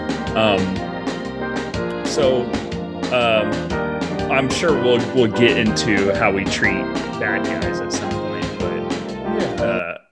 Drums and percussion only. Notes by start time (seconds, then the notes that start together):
0.09 snare, closed hi-hat
0.27 kick, closed hi-hat
0.58 kick, snare, closed hi-hat
0.76 kick, closed hi-hat
1.07 snare, closed hi-hat
1.25 closed hi-hat
1.56 snare, closed hi-hat
1.74 kick, closed hi-hat
2.05 snare, closed hi-hat
2.23 kick, closed hi-hat
2.53 kick, snare, closed hi-hat
2.72 kick, closed hi-hat
3.03 snare, closed hi-hat
3.21 closed hi-hat
3.52 snare, closed hi-hat
3.70 kick, closed hi-hat
4.01 snare, closed hi-hat
4.19 kick, closed hi-hat
4.51 kick, snare, closed hi-hat
4.68 kick, closed hi-hat
4.99 snare, closed hi-hat
5.17 closed hi-hat
5.48 snare, closed hi-hat
5.66 kick, closed hi-hat
5.97 snare, closed hi-hat
6.15 kick, closed hi-hat
6.46 kick, snare, closed hi-hat
6.64 kick, closed hi-hat
6.95 snare, closed hi-hat
7.13 closed hi-hat
7.44 snare, closed hi-hat
7.62 kick, closed hi-hat
7.94 snare, closed hi-hat
8.11 kick, closed hi-hat
8.42 kick, snare, closed hi-hat
8.60 kick, closed hi-hat
8.90 snare, closed hi-hat
9.09 closed hi-hat
9.40 snare, closed hi-hat
9.58 kick, closed hi-hat